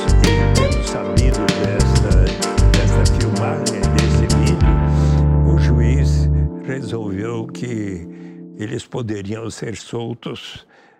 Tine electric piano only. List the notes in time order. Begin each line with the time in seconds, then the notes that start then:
Already playing: G3 A#3 D4 F4 A4
0.37 G3 A#3 D4 F4 A#4
0.84 G3 A#3 D4 F4 A4
1.31 G3 A#3 D4 F4 A4
1.77 G3 A#3 D4 F4 A4
2.40 G3 A#3 D4 F4 A4
2.87 G3 A#3 D4 F4 A#4
3.33 G3 A#3 D4 F4 A4
3.82 G3 A#3 D4 F4 A4
4.28 F3 C4 D4 E4 A4
4.56 F3 C4
4.61 D4 E4
4.66 A4